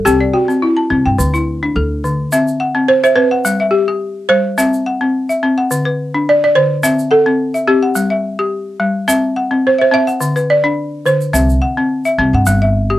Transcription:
0.05 C2 C4 G4 G5, shaker
0.21 D5
0.34 F#4 G5
0.48 C4, shaker
0.62 E4
0.77 A5
0.90 C2 C4
1.06 G2 G5
1.18 D2 D3, shaker
1.34 E4, shaker
1.63 D4
1.76 D2 A4
2.04 D3, shaker
2.32 C4 E5, shaker
2.48 shaker
2.60 F#5
2.75 C4
2.88 C5
3.04 C5 E5, shaker
3.16 C4 B4
3.31 F#5
3.45 G3, shaker
3.60 E5
3.71 G4
3.88 G4
4.29 G3 C5
4.58 C4 E5, shaker
4.73 shaker
4.86 F#5
5.01 C4
5.29 E5, shaker
5.43 C4
5.58 F#5
5.71 D3, shaker
5.85 B4
6.14 D4
6.29 D5
6.44 D5
6.55 D3 C5
6.83 C4 E5, shaker
6.99 shaker
7.11 A4 F#5
7.26 C4
7.54 E5, shaker
7.67 C4 G4
7.83 F#5
7.95 G3, shaker
8.10 E5
8.39 G4
8.80 G3
9.08 C4 E5, shaker
9.36 F#5
9.51 C4
9.67 C5
9.78 C5 E5
9.91 C4 E5
10.07 F#5, shaker
10.20 D3, shaker
10.36 B4, shaker
10.50 D5
10.64 D4
11.06 D3 C5, shaker
11.21 shaker
11.33 C2 C4 E5, shaker
11.49 shaker
11.62 F#5
11.77 C4
12.05 E5, shaker
12.18 C2 C4
12.33 G2 F#5
12.46 G1 G3, shaker
12.62 E5
12.90 G4

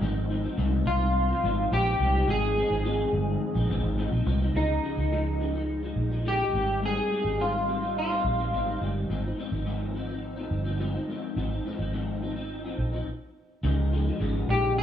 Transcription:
0.01 G#1 G#2 F3 C4 D#4
0.29 G#2 F3 C4 D#4
0.43 F3 C4 D#4
0.57 C2 G#2 F3 C4 D#4
0.86 C2 F4
1.28 F3 C4 D#4
1.43 G#1 G#2 F3 C4 D#4
1.71 A#1 G#2 F3 C4 D#4 G4
1.85 F3 C4 D#4
1.99 C2 G#2 F3 C4 D#4
2.12 F3 C4 D#4
2.27 G#1 G#2 F3 C4 D#4 G#4
2.55 G#2 F3 C4 D#4
2.70 G#1 F3 C4 D#4
2.84 G#2 F3 C4 D#4
3.13 G1
3.54 A#1 F3 C4 D#4
3.68 G#1 G#2 F3 C4 D#4
3.83 G#1
3.97 G#2 F3 C4 D#4
4.11 A#1 F3 C4 D#4
4.25 C2 G#2 F3 C4 D#4
4.40 F3 C4 D#4
4.54 C#2 C#3 F3 G#3 D#4
4.83 C#3 F3 G#3 D#4
4.97 C#2 F3 G#3 D#4
5.11 C#3 F3 G#3 D#4
5.40 C#3 F3 G#3 D#4
5.54 F3 G#3 D#4
5.82 F3 G#3 D#4
5.96 A#1
6.11 F3 G#3 D#4
6.25 C#3 F3 G#3 D#4 G4
6.38 F3 G#3 D#4
6.53 G#1 G#2 G3 C4 D#4
6.81 G#2 G3 C4 D#4
6.86 G#4
6.95 G3 C4 D#4
7.10 G#2 G3 C4 D#4
7.24 G#1 G3 C4 D#4
7.39 G#2 G3 C4 D#4 F4
7.67 G#2 G3 C4 D#4
7.81 G3 C4 D#4
7.98 F4
8.10 G3 C4 D#4
8.24 A#1
8.38 G3 C4 D#4
8.53 G#1 G#2 G3 C4 D#4
8.67 G3 C4 D#4
8.81 G1 G#2 G3 C4 D#4
9.09 G#1 G#2 F3 C4 D#4
9.24 F3 C4 D#4
9.37 G#2 F3 C4 D#4
9.52 G#1 F3 C4 D#4
9.65 G#2 F3 C4 D#4
9.94 G#2 F3 C4 D#4
10.08 F3 C4 D#4
10.36 F3 C4 D#4
10.51 G1
10.64 F3 C4 D#4
10.79 G#2 F3 C4 D#4
10.94 F3 C4 D#4
11.07 G#2 F3 C4 D#4
11.36 G#1 G#2 F3 C4 D#4
11.50 F3 C4 D#4
11.64 G#2 F3 C4 D#4
11.78 G#1 F3 C4 D#4
11.93 G#2 F3 C4 D#4
12.22 G#2 F3 C4 D#4
12.35 F3 C4 D#4
12.63 F3 C4 D#4
12.78 A#1
12.92 F3 C4 D#4
13.63 C#2 C#3 F3 G#3 D#4
13.92 C#3 F3 G#3 D#4
14.06 F3 G#3 D#4
14.20 G#1 C#3 F3 G#3 D#4
14.48 A#1 G4
14.78 G#4

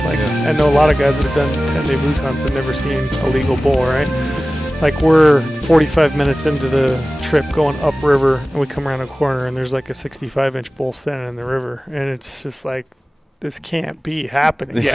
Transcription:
Already playing: C2 C3 G3 C4 D4 G4 C5 A5
0.00 G4
0.10 C4 D4 G4
0.25 A#2 G3 C4 D4 G4 G5, ride, shaker
0.42 muted overdriven electric guitar stroke
0.57 C2 C3 G3 C4 D4 G4 G5, snare, ride, shaker
0.73 C3 G3 C4 D4 G4
0.89 C2 G3 C4 D4 G4 D#5, kick, ride, shaker
1.05 C4 D4 G4
1.20 D#2 D#3 G3 A#3 D#4 G4, kick, ride, shaker
1.24 A#4 C5
1.53 D#3 A#3 D#4 G4 A#4, ride
1.68 A#3 D#4 G4, shaker
1.84 D#2 D#3 G3 A#3 D#4 G4, snare, ride, shaker
2.15 D#2 G3 A#3 D#4 G4 C5, kick, ride, shaker
2.31 muted overdriven electric guitar stroke, shaker
2.46 C2 C3 G3 C4 D4 G4 C5 D5, kick, ride, shaker
2.50 G4
2.63 C4 D4 G4
2.78 C2 G3 C4 D4 G4, ride, shaker
2.95 muted overdriven electric guitar stroke, shaker
3.10 A#1 C3 G3 C4 D4 G4, snare, shaker
3.26 C3 G3 C4 D4 G4
3.40 D#2 G3 C4 D4 G4, mid tom, shaker
3.57 C4 D4 G4, floor tom, shaker
3.71 F1 F2 C3 F3 C4 F4 A4, kick, ride, crash, shaker
3.75 A3 A4 C5
4.05 C2 F2 C3 F3 A3 C4 A4, ride, shaker
4.20 C4 F4 A4
4.36 D#2 F3 C4 F4 A4, snare, ride, shaker
4.54 snare
4.67 F1 F3 A3 C4 F4 A4, ride, shaker
4.72 D5
4.84 muted overdriven electric guitar stroke, shaker
4.97 C2 C3 G3 C4 D4 G4 C5, kick, ride, shaker
5.01 D4 G4
5.15 C4 D4 G4
5.30 A#2 G3 C4 D4 G4, ride, shaker
5.47 muted overdriven electric guitar stroke
5.61 C2 C3 G3 C4 D4 G4, snare, ride, shaker
5.66 A5
5.77 C3 G3 C4 D4 G4
5.93 C2 G3 C4 D4 G4, kick, ride, shaker
5.97 G5
6.09 C4 D4 G4
6.24 D#2 D#3 G3 A#3 D#4 G4 A#4, kick, ride, shaker
6.29 D#5
6.56 D#3 A#3 D#4 G4, ride, shaker
6.71 A#3 D#4 G4 F5
6.87 D#2 D#3 G3 A#3 D#4 G4, snare, ride, shaker
7.04 snare
7.18 D#2 G3 A#3 D#4 G4 G5, ride, shaker
7.35 muted overdriven electric guitar stroke, shaker
7.48 C2 C3 G3 C4 D4 G4 A5, kick, ride, shaker
7.52 D4 G4 C5
7.66 C4 D4 G4
7.81 C2 G3 C4 D4 G4 A#5, ride, shaker
7.98 muted overdriven electric guitar stroke, snare
8.12 A#1 C3 G3 C4 D4 G4, snare, ride, shaker
8.28 C3 G3 C4 D4 G4
8.43 C3 G3 C4 D4 G4, kick, ride, shaker
8.47 G4
8.60 C4 D4 G4
8.74 F1 F2 C3 F3 A3 C4 F4 A4 C5, kick, crash, shaker
8.78 A4
9.06 C2 F2 C3 F3 A3 C4 A4 D6, ride, shaker
9.22 C4 F4 A4
9.38 D#2 F3 C4 F4 A4 C6, snare, ride, shaker
9.68 B1 F3 A3 C4 F4 A4 A5, ride, shaker
9.73 A4
9.86 muted overdriven electric guitar stroke, shaker
9.99 C2 C3 G3 C4 D4 G4, kick, ride, shaker
10.03 D4 G4 C5
10.17 C4 D4 G4
10.32 A#2 G3 C4 D4 G4 G5, ride, shaker
10.49 muted overdriven electric guitar stroke
10.62 C2 C3 G3 C4 D4 G4, snare, ride, shaker
10.67 G5
10.79 C3 G3 C4 D4 G4
10.94 F2 G3 C4 D4 G4, kick, ride, shaker
10.98 G4 D#5
11.11 C4 D4 G4
11.20 A#4
11.24 D#2 D#3 G3 A#3 D#4 G4, kick, snare, shaker
11.28 D#4 G4 A#4 C5
11.58 D#3 A#3 D#4 G4, snare, shaker
11.73 A#3 D#4 G4
11.89 D#2 D#3 G3 A#3 D#4 G4 A#4, snare, shaker
12.19 D#2 G3 A#3 D#4 G4, snare, shaker
12.37 muted overdriven electric guitar stroke, shaker
12.49 F3 A3 C4 F4 A4, kick, snare, shaker
12.53 F4 A4 C5
12.67 C4 F4 A4, snare
12.83 F1 F3 A3 C4 F4 A4, snare, shaker
12.99 muted overdriven electric guitar stroke, snare, shaker
13.14 D#2 F2 C3 F3 A3 C4 A4, snare, shaker
13.30 F3 C4 F4 A4, snare
13.45 F2 F3 A3 C4 F4 A4, snare, shaker
13.49 F3
13.61 C4 F4 A4, snare, shaker

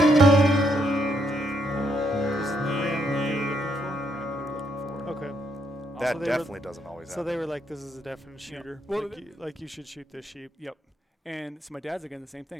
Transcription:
Already playing: C#2 G#2 C#3
0.00 D4, tabla ke
0.09 C#3, tabla te
0.14 D4
0.19 G#2 C#4, tabla na, tabla ge
0.68 C#3
1.17 C#3
1.65 C#2
2.12 G#2
2.59 C#3
3.07 C#3

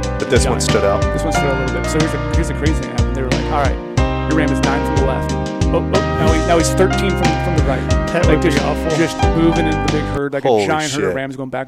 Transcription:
Already playing: B1 G3 B3 D4 B4 C5 D5
0.02 G3 B3 D4 G4, closed hi-hat
0.20 snare, closed hi-hat
0.35 D2 G3 B3 D4 G4, kick, closed hi-hat
0.68 G2 D3 G3 B3 D4 G4 D5, snare, closed hi-hat
1.01 G#1 G3 B3 D4 G4 D5, kick, closed hi-hat
1.28 G5
1.33 A#1 A#2 D3 F3 A#3 D4 F4 A#4 F5, closed hi-hat
1.66 F3 A#3 D4 A#4, closed hi-hat
1.84 D#4 D#5, closed hi-hat
2.00 A#2 D3 F3 A#3 D4 A#4 D5, snare, closed hi-hat
2.33 C2 F3 A#3 D4 A#4, kick, closed hi-hat
2.65 F3 A#3 D4 A#4, kick, closed hi-hat
2.83 closed hi-hat
2.98 A#1 F3 A#3 D4 A#4, kick, closed hi-hat
3.31 A#2 D3 F3 A#3 D4 A#4, snare, closed hi-hat
3.64 F3 A#3 D4 A#4, kick, closed hi-hat
3.97 C2 C3 G3 C4 D#4 G4 C5, kick, closed hi-hat
4.30 C4 D#4 G4, closed hi-hat
4.48 closed hi-hat
4.63 C3 G3 A#3 C4 D#4 G4 A#4, snare, closed hi-hat
4.95 D2 G3 C4 D#4 G4 C5, kick, closed hi-hat
5.28 G3 C4 D#4 G4, closed hi-hat
5.46 snare, closed hi-hat
5.61 D#2 C4 D#4 G4, kick, closed hi-hat
5.93 C3 G3 C4 D#4 G4 D#5, snare, closed hi-hat
6.26 A#1 C4 D#4 G4 D#5, kick, open hi-hat
6.58 C2 C3 G3 C4 D#4 G4, closed hi-hat
6.90 G3 C4 D#4 F4 G4 F5, closed hi-hat
6.95 C4
7.10 closed hi-hat
7.23 C3 G3 C4 D#4 G4 G5, snare, closed hi-hat
7.58 D2 C4 D#4 G4, kick, closed hi-hat
7.89 G3 C4 D#4 D#5, kick, closed hi-hat
7.94 G4
8.08 snare, closed hi-hat
8.20 C2 C4 G4 C5, kick, closed hi-hat
8.25 C4 D#4
8.56 C3 G3 C4 D#4 G4, snare, closed hi-hat
8.85 G4 D#5
8.90 C4 D#4, open hi-hat
9.19 G1 G2 D3 G3 B3 D4 G5, kick, closed hi-hat
9.23 D4 G4
9.52 D4 G4 G5, closed hi-hat
9.57 G3 B3 G4
9.72 closed hi-hat
9.87 G2 D3 G3 B3 D4 G4, snare, closed hi-hat

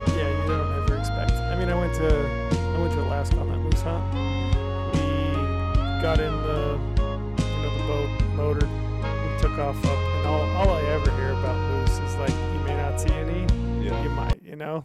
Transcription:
Already playing: G#3 D#4 A#4 D#5 G#5 C6
0.05 F1 G#2 D#3 A#3 D#4 A#4 C#5, snare, ride
0.46 G#3 A#3 C4 D#4 G#4 A#4 C5 D#5, ride
0.87 G#1 A#3 C4 D#4 A#4, kick, ride
0.91 F5
1.27 A#1 A#2 F3 A#3 C#4 F4 A#4 F5 A#5, kick, ride
1.67 A#3 C#4 F4 A#4, ride
1.72 C#5
2.09 A#3 C#4 F4 A#4 C#5, kick, ride
2.50 F1 A#2 F3 A#3 C#4 F4 A#4, snare, ride
2.90 A#3 C#4 F4 A#4, ride
3.31 F1 A#3 C#4 F4 A#4, kick, ride
3.72 F#1 F#3 C#4 F#4 G#4, kick, ride
4.12 C#4 F#4 G#4 C5, ride
4.52 F#3 C#4 F#4 G#4 C#5, kick, ride
4.93 F1 F#3 C#4 F#4 G#4 C#5, snare, ride
5.34 F#3 C#4 F#4 G#4 D#5, ride
5.74 F#1 C#4 F#4 G#4 F5, kick, ride
6.15 G#1 G#2 F3 G#3 C#4 F4 G#4 F5, kick, ride
6.32 D#5
6.55 G#3 C#4 F4 G#4 C#5, ride
6.96 G#3 C#4 F4 G#4 C#5, kick, ride
7.37 G#1 G#2 D#3 G#3 C4 D#4 G#4 C5 D#5 C6 D#6, snare, ride
7.77 G#3 C4 D#4 C5, ride
8.19 F#1 G#3 C4 D#4 C5, kick, ride
8.60 G#1 G#2 D#3 G#3 C4 D#4 C5, kick, ride
9.02 G#3 D#4 G#4 A#4 C#5, ride
9.42 G#3 C4 D#4 C5 D#5, kick, ride
9.83 F1 G#2 D#3 G#3 C4 D#4 C5, snare, ride
10.24 G#3 C4 D#4 C5, ride
10.64 F1 G#3 C4 D#4 C5, kick, ride
11.04 F#1 F#3 D#4 F#4 A#4 F#5, kick, ride
11.45 D#4 F#4 A#4, ride
11.86 F#3 D#4 F#4 A#4, kick, ride
12.27 F1 F#3 D#4 F#4 A#4, snare, ride
12.67 F#3 D#4 F#4 A#4 F#5, ride
12.89 D#5
13.07 G#1 D#4 F#4 A#4 C#5, kick, ride
13.47 A#1 A#2 F3 A#3 C#4 F4 A#4 F5 A#5, kick, ride
13.89 A#3 C#4 F4 A#4, ride
14.29 A#3 C#4, kick

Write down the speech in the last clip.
yeah, you don't ever expect. I mean, I went to I went to Alaska on that moose hunt. Mm-hmm. We got in the you know the boat, motored. We took off up, and all all I ever hear about moose is like you may not see any, Yeah. you might, you know.